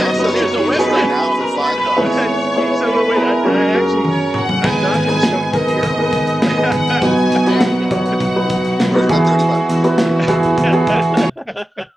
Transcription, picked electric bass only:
0, 0, Header, 1, 2, 480
1, 0, Start_track
1, 0, Key_signature, 5, "major"
1, 0, Tempo, 593472
1, 1834, Time_signature, 4, 2, 24, 8
1, 9139, End_track
2, 0, Start_track
2, 0, Title_t, "Picked electric bass"
2, 0, Program_c, 0, 34
2, 3753, Note_on_c, 0, 32, 81
2, 3951, Note_off_c, 0, 32, 0
2, 3992, Note_on_c, 0, 32, 80
2, 4190, Note_off_c, 0, 32, 0
2, 4232, Note_on_c, 0, 32, 85
2, 4430, Note_off_c, 0, 32, 0
2, 4476, Note_on_c, 0, 32, 74
2, 4673, Note_off_c, 0, 32, 0
2, 4716, Note_on_c, 0, 32, 89
2, 4913, Note_off_c, 0, 32, 0
2, 4957, Note_on_c, 0, 32, 83
2, 5153, Note_off_c, 0, 32, 0
2, 5198, Note_on_c, 0, 32, 90
2, 5394, Note_off_c, 0, 32, 0
2, 5435, Note_on_c, 0, 32, 84
2, 5632, Note_off_c, 0, 32, 0
2, 5679, Note_on_c, 0, 35, 84
2, 5874, Note_off_c, 0, 35, 0
2, 5919, Note_on_c, 0, 35, 73
2, 6114, Note_off_c, 0, 35, 0
2, 6159, Note_on_c, 0, 35, 81
2, 6354, Note_off_c, 0, 35, 0
2, 6397, Note_on_c, 0, 35, 86
2, 6593, Note_off_c, 0, 35, 0
2, 6635, Note_on_c, 0, 35, 88
2, 6832, Note_off_c, 0, 35, 0
2, 6875, Note_on_c, 0, 35, 84
2, 7072, Note_off_c, 0, 35, 0
2, 7118, Note_on_c, 0, 35, 96
2, 7314, Note_off_c, 0, 35, 0
2, 7355, Note_on_c, 0, 40, 99
2, 7749, Note_off_c, 0, 40, 0
2, 7837, Note_on_c, 0, 40, 78
2, 8033, Note_off_c, 0, 40, 0
2, 8073, Note_on_c, 0, 40, 81
2, 8270, Note_off_c, 0, 40, 0
2, 8315, Note_on_c, 0, 40, 84
2, 8511, Note_off_c, 0, 40, 0
2, 8555, Note_on_c, 0, 40, 94
2, 8752, Note_off_c, 0, 40, 0
2, 8794, Note_on_c, 0, 40, 93
2, 8991, Note_off_c, 0, 40, 0
2, 9036, Note_on_c, 0, 40, 90
2, 9139, Note_off_c, 0, 40, 0
2, 9139, End_track
0, 0, End_of_file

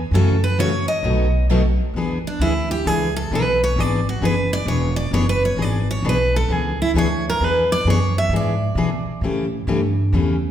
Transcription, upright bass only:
0, 0, Header, 1, 3, 480
1, 0, Start_track
1, 0, Tempo, 454890
1, 134, Time_signature, 4, 2, 24, 8
1, 11082, End_track
2, 0, Start_track
2, 0, Title_t, "Upright bass"
2, 0, Program_c, 0, 32
2, 117, Note_on_c, 0, 42, 80
2, 892, Note_off_c, 0, 42, 0
2, 1085, Note_on_c, 0, 35, 91
2, 1856, Note_off_c, 0, 35, 0
2, 2043, Note_on_c, 0, 40, 76
2, 2331, Note_off_c, 0, 40, 0
2, 2525, Note_on_c, 0, 38, 83
2, 2995, Note_off_c, 0, 38, 0
2, 3011, Note_on_c, 0, 37, 88
2, 3478, Note_off_c, 0, 37, 0
2, 3493, Note_on_c, 0, 35, 81
2, 3960, Note_off_c, 0, 35, 0
2, 3969, Note_on_c, 0, 32, 87
2, 4437, Note_off_c, 0, 32, 0
2, 4444, Note_on_c, 0, 30, 84
2, 4908, Note_off_c, 0, 30, 0
2, 4914, Note_on_c, 0, 28, 87
2, 5386, Note_off_c, 0, 28, 0
2, 5393, Note_on_c, 0, 30, 85
2, 5869, Note_off_c, 0, 30, 0
2, 5875, Note_on_c, 0, 32, 82
2, 6350, Note_off_c, 0, 32, 0
2, 6357, Note_on_c, 0, 35, 87
2, 6831, Note_off_c, 0, 35, 0
2, 6842, Note_on_c, 0, 37, 86
2, 7313, Note_off_c, 0, 37, 0
2, 7322, Note_on_c, 0, 38, 81
2, 7793, Note_off_c, 0, 38, 0
2, 7811, Note_on_c, 0, 40, 81
2, 8276, Note_off_c, 0, 40, 0
2, 8282, Note_on_c, 0, 42, 85
2, 8744, Note_off_c, 0, 42, 0
2, 8751, Note_on_c, 0, 44, 91
2, 9226, Note_off_c, 0, 44, 0
2, 9235, Note_on_c, 0, 47, 84
2, 9526, Note_off_c, 0, 47, 0
2, 9721, Note_on_c, 0, 45, 74
2, 10191, Note_off_c, 0, 45, 0
2, 10204, Note_on_c, 0, 43, 87
2, 10673, Note_off_c, 0, 43, 0
2, 10685, Note_on_c, 0, 40, 89
2, 11082, Note_off_c, 0, 40, 0
2, 11082, End_track
3, 0, Start_track
3, 0, Title_t, "Muted upright bass strokes"
3, 2359, Note_on_c, 9, 29, 34
3, 2464, Note_off_c, 9, 29, 0
3, 9550, Note_on_c, 9, 29, 35
3, 9655, Note_off_c, 9, 29, 0
3, 11082, End_track
0, 0, End_of_file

